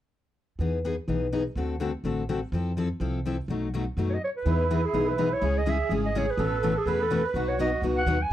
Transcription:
0.59 E2 E3 B3 D#4 G#4
0.85 E3 B3 D#4 G#4
1.08 B1 E3 B3 D#4 G#4
1.32 E3 B3 D#4 G#4
1.55 D2 D3 A3 C4 F#4 A4
1.80 D3 A3 C4 F#4 A4
2.04 A1 D3 A3 C4 F#4 A4
2.29 D3 A3 C4 F#4 A4
2.52 F2 F3 C4 E4 A4
2.77 F3 C4 E4 A4
3.00 C2 F3 C4 E4 A4
3.25 F3 C4 E4 A4
3.48 B1 B2 F#3 A3 D#4 F#4
3.74 B2 F#3 A3 D#4 F#4
3.97 F#2 B2 F#3 A3 D#4 F#4
4.10 C#5 D#5
4.24 C#5
4.37 B4
4.45 E2 E3 B3 D#4 E4 G#4
4.71 E3 B3 D#4 G#4
4.85 G#4
4.93 B1 E3 B3 D#4 G#4
5.09 B4
5.18 E3 B3 D#4 G#4
5.33 C#5
5.41 C#2 C#3 G#3 C#4 E4 G#4
5.58 D#5
5.66 C#3 G#3 C#4 E4 G#4 E5
5.89 G#1 C#3 G#3 C#4 E4 G#4
6.06 D#5
6.15 C#3 G#3 C#4 E4 G#4 C#5
6.30 B4
6.37 A1 B2 E3 A3 C#4 A4
6.63 B2 E3 A3 C#4 A4
6.78 G#4
6.86 E2 B2 E3 A3 C#4 A4 B4
7.02 A4
7.10 B2 E3 A3 C#4 A4
7.26 B4
7.34 B1 B2 F#3 B3 D#4 F#4
7.49 C#5
7.59 B2 F#3 B3 D#4 F#4 D#5
7.82 C#2 B2 F#3 B3 D#4 F#4
7.97 F#5
8.06 D#2 B2 F#3 B3 D#4 F#4
8.22 G#5

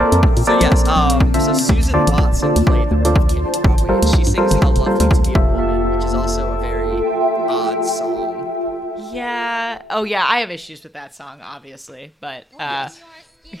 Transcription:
Already playing: A#3 C4 F4 E5 G5 A5
0.00 A#3 A4 A#4 C5 D5
0.12 F2, closed hi-hat
0.23 kick
0.37 A#2, closed hi-hat
0.47 A#3 A4 A#4 C5 D5
0.61 A#1, closed hi-hat
0.72 kick
0.85 closed hi-hat
0.96 A#1
1.10 closed hi-hat
1.20 kick
1.34 D3 F4 A4 C5 E5, closed hi-hat
1.45 F4
1.59 closed hi-hat
1.68 D2 C5, kick
1.83 closed hi-hat
1.94 D3 F4 A4 C5 D5
2.07 A1, closed hi-hat
2.18 kick
2.32 D1
2.42 D3 F4 A4 C5 D5
2.56 D2, closed hi-hat
2.67 D3 F4 A4 C5 D5, kick
2.91 D2
3.05 D3 F4 A4 C5 D5, closed hi-hat
3.16 kick
3.29 closed hi-hat
3.54 closed hi-hat
3.64 G1, kick
3.78 A#3, closed hi-hat
3.89 G3 F4 A4 A#4 C5
4.02 D2, closed hi-hat
4.13 kick
4.27 G2, closed hi-hat
4.38 G3 F4 A4 A#4 C5
4.51 G1, closed hi-hat
4.62 kick
4.76 F1, closed hi-hat
4.86 G3 F4 A4 A#4 C5
5.00 D2 G3 F4 A4 A#4 C5, closed hi-hat
5.11 kick
5.24 closed hi-hat
5.35 F1 F4 G4 A4 E5, kick
5.43 A4
5.75 E5
5.82 G5

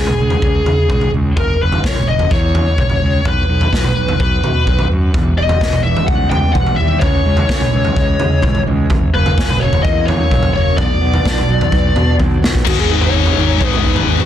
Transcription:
Already playing: C#2 G#4
0.07 mid tom
0.19 C#2
0.30 floor tom
0.42 C#2, kick
0.66 C#3, floor tom
0.90 C#2, kick, mid tom
1.01 floor tom
1.14 C#2
1.37 F#1 A#4, kick, floor tom
1.61 F#1 B4
1.72 floor tom
1.84 F#1 C#5, kick, snare
1.95 mid tom
2.08 F#1 D#5
2.19 floor tom
2.31 E2 C#5, kick
2.55 floor tom
2.78 F#1, kick, mid tom
2.90 floor tom
3.02 C#2
3.25 B1 B4, kick, floor tom
3.49 B1
3.61 floor tom
3.73 B1, kick, snare
3.84 mid tom
3.97 B1
4.08 floor tom
4.20 B1 B4, kick
4.44 B2, floor tom
4.67 B1, kick
4.79 floor tom
4.92 F#2
5.14 E1 E2, kick, floor tom
5.37 E1 G3 D#5
5.49 floor tom
5.60 E1 B3, kick, snare
5.73 mid tom
5.83 E1 E3 E5
5.96 floor tom
6.07 C#2 G3 F#5, kick
6.30 B3 G5, floor tom
6.53 E1 E3 F#5, kick, mid tom
6.67 floor tom
6.76 D#2 G3 E5
7.00 C#2 C#3 C#5, kick, floor tom
7.26 C#2 G#3
7.37 floor tom
7.49 C#2 C#4, kick, snare
7.61 mid tom
7.72 C#2 E3
7.85 floor tom
7.95 C#2 G#3, kick
8.19 C#3 C#4, floor tom
8.42 C#2 E3, kick, mid tom
8.55 floor tom
8.67 C#2 G#3
8.90 F#1 F#2, kick, floor tom
9.13 F#1 A#3 B4
9.26 floor tom
9.38 F#1 C#4, kick, snare
9.49 mid tom
9.60 F#1 F#3 C#5
9.73 floor tom
9.83 E2 A#3 D#5, kick
10.06 C#4 C#5, floor tom
10.31 F#1 F#3, kick, mid tom
10.43 floor tom
10.54 F#1 A#3 C#5
10.77 B1 B2 D5, kick, floor tom
11.01 B1 B3
11.14 floor tom
11.25 B1 D4, kick, snare
11.38 mid tom
11.48 B1 F#3
11.61 floor tom
11.72 B1 B3, kick
11.95 B2 D4, floor tom
12.19 B1 F#3, kick, high tom
12.42 B1 B3, snare
12.55 kick
12.65 G#1 G#2 D#3 G#3 B3 D#4 F#4 G#4, kick, floor tom, crash
12.79 G#4
12.89 G#1 G#3 B3 D#4 G#4 B4
13.01 C#5, floor tom
13.13 G#1 G#3 B3 D#4 G#4
13.26 floor tom
13.36 G#1 G#2 D#3 G#3 B3 D#4 G#4
13.59 G#1 G#2 D#3 G#3 B3 D#4 G#4, kick
13.69 B4
13.73 floor tom
13.82 G#2 D#3 G#3 B3 D#4 G#4, kick
13.96 B4, floor tom
14.06 G#1 G#3 B3 D#4 G#4
14.20 F#4, floor tom

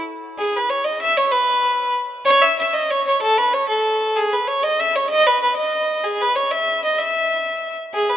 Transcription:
0.39 G#4
0.57 B4
0.70 C#5
0.84 D#5
1.01 E5
1.17 C#5
1.31 B4
2.25 C#5
2.42 E5
2.59 E5
2.73 D#5
2.91 C#5
3.07 C#5
3.22 A4
3.38 B4
3.53 C#5
3.68 A4
4.16 G#4
4.33 B4
4.47 C#5
4.63 D#5
4.80 E5
4.95 C#5
5.10 D#5
5.27 B4
5.42 B4
5.56 D#5
6.04 G#4
6.22 B4
6.35 C#5
6.51 E5
6.84 D#5
6.98 E5
7.94 G#4
8.10 B4

